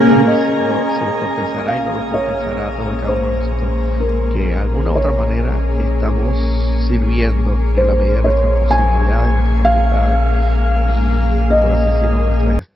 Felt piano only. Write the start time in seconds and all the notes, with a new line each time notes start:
0.27 D#5
1.68 F5
2.14 C#5
3.08 C5
4.00 A#4
4.96 C#5
7.77 C5
8.24 C#5
8.71 G#5
9.65 F5
11.50 D#5